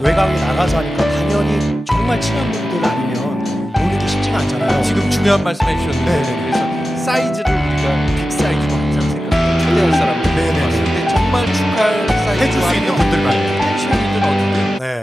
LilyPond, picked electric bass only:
\new Staff \with { instrumentName = "Picked electric bass" } { \clef bass \time 6/8 \key e \dorian \tempo 4. = 65 d,4. d,4. | a,,8 a,,8 r2 | g,,4. g,,4. | e,,8 e,,8 r2 |
d,4. d,4. | e,4. e,4. | fis,8 fis,8 r8 a,,4. | g,4. g,4. | }